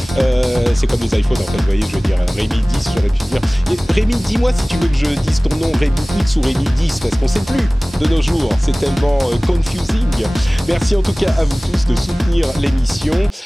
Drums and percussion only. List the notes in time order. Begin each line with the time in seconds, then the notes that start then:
0.09 closed hi-hat, tambourine
0.20 kick, snare, closed hi-hat, mid tom, ride
0.32 closed hi-hat
0.43 open hi-hat, ride, tambourine
0.55 closed hi-hat, mid tom, tambourine
0.66 kick, snare, closed hi-hat, ride
0.78 closed hi-hat
0.89 mid tom, open hi-hat, ride, tambourine
1.01 closed hi-hat, tambourine
1.12 kick, snare, closed hi-hat, ride
1.24 closed hi-hat, mid tom
1.35 open hi-hat, ride, tambourine
1.47 closed hi-hat, tambourine
1.58 kick, snare, closed hi-hat, mid tom, ride
1.70 closed hi-hat
1.82 open hi-hat, ride, tambourine
1.94 closed hi-hat, mid tom, tambourine
2.05 kick, snare, closed hi-hat, ride, tambourine
2.17 closed hi-hat
2.28 mid tom, open hi-hat, ride, tambourine
2.40 closed hi-hat, tambourine
2.51 kick, snare, closed hi-hat, ride
2.63 closed hi-hat, mid tom
2.74 open hi-hat, ride, tambourine
2.86 closed hi-hat, tambourine
2.97 kick, snare, closed hi-hat, mid tom, ride
3.09 closed hi-hat
3.20 open hi-hat, ride, tambourine
3.32 closed hi-hat, mid tom, tambourine
3.43 kick, snare, closed hi-hat, ride
3.55 closed hi-hat
3.66 mid tom, open hi-hat, ride, tambourine
3.78 closed hi-hat, tambourine
3.89 kick, snare, closed hi-hat, ride
4.01 closed hi-hat
4.12 mid tom, open hi-hat, ride, tambourine
4.24 closed hi-hat, tambourine
4.35 kick, snare, closed hi-hat, ride
4.47 closed hi-hat, mid tom
4.59 open hi-hat, ride, tambourine
4.71 closed hi-hat, tambourine
4.81 kick, snare, closed hi-hat, mid tom, ride
4.94 closed hi-hat
5.05 open hi-hat, ride, tambourine
5.17 closed hi-hat, mid tom, tambourine
5.28 kick, snare, closed hi-hat, ride, tambourine
5.40 closed hi-hat
5.51 mid tom, open hi-hat, ride, tambourine
5.63 closed hi-hat, tambourine
5.74 kick, snare, closed hi-hat, ride
5.86 closed hi-hat, mid tom
5.97 open hi-hat, ride, tambourine
6.09 closed hi-hat, tambourine
6.20 kick, snare, closed hi-hat, mid tom, ride
6.32 closed hi-hat
6.43 open hi-hat, ride, tambourine
6.55 closed hi-hat, mid tom, tambourine
6.66 kick, snare, closed hi-hat, ride
6.78 closed hi-hat
6.89 mid tom, open hi-hat, ride, tambourine
7.01 closed hi-hat, tambourine
7.12 kick, snare, closed hi-hat, ride
7.24 closed hi-hat, mid tom
7.35 open hi-hat, ride, tambourine
7.47 closed hi-hat, tambourine
7.58 kick, snare, closed hi-hat, mid tom, ride
7.71 closed hi-hat
7.82 open hi-hat, ride, tambourine
7.94 closed hi-hat, mid tom, tambourine
8.05 kick, snare, closed hi-hat, ride, tambourine
8.17 closed hi-hat
8.28 mid tom, open hi-hat, ride, tambourine
8.40 closed hi-hat, tambourine
8.51 kick, snare, closed hi-hat, ride, tambourine
8.63 closed hi-hat, mid tom
8.74 open hi-hat, ride, tambourine
8.86 closed hi-hat, tambourine
8.97 kick, snare, closed hi-hat, mid tom, ride, tambourine
9.09 closed hi-hat
9.20 open hi-hat, ride, tambourine
9.32 closed hi-hat, mid tom, tambourine
9.43 kick, snare, closed hi-hat, ride, tambourine
9.55 closed hi-hat
9.66 mid tom, open hi-hat, ride, tambourine
9.78 closed hi-hat, tambourine
9.89 kick, snare, closed hi-hat
10.01 closed hi-hat, mid tom
10.12 open hi-hat, ride, tambourine
10.24 closed hi-hat, tambourine
10.35 kick, snare, closed hi-hat, mid tom, ride, tambourine
10.47 closed hi-hat
10.59 open hi-hat, ride, tambourine
10.70 closed hi-hat, mid tom, tambourine
10.81 kick, snare, closed hi-hat, ride
10.94 closed hi-hat
11.05 mid tom, open hi-hat, ride, tambourine
11.17 closed hi-hat, tambourine
11.28 kick, snare, closed hi-hat, crash, ride
11.40 closed hi-hat
11.51 mid tom, open hi-hat, ride, tambourine
11.63 closed hi-hat, tambourine
11.74 kick, snare, closed hi-hat, ride
11.86 closed hi-hat, mid tom
11.97 open hi-hat, ride, tambourine
12.09 closed hi-hat, tambourine
12.20 kick, snare, closed hi-hat, mid tom, ride, tambourine
12.32 closed hi-hat
12.43 open hi-hat, ride, tambourine
12.55 closed hi-hat, mid tom, tambourine
12.66 kick, snare, closed hi-hat, ride, tambourine
12.78 closed hi-hat
12.89 mid tom, open hi-hat, ride, tambourine
13.01 closed hi-hat, tambourine
13.12 kick, snare, closed hi-hat, ride
13.24 closed hi-hat, mid tom